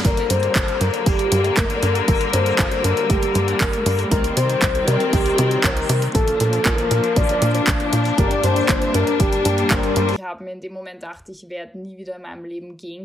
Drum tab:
HH |xxxxxxxxxxxxxxxx|xxxxxxxxxxxxxxxx|xxxxxxxxxxxxxxxx|xxxxxxxxxxxxxxxx|
CP |----x-------x---|----x-------x---|----x-------x---|----x-------x---|
BD |o---o---o---o---|o---o---o---o---|o---o---o---o---|o---o---o---o---|

HH |xxxxxxxxxxxxxxxx|
CP |----x-------x---|
BD |o---o---o---o---|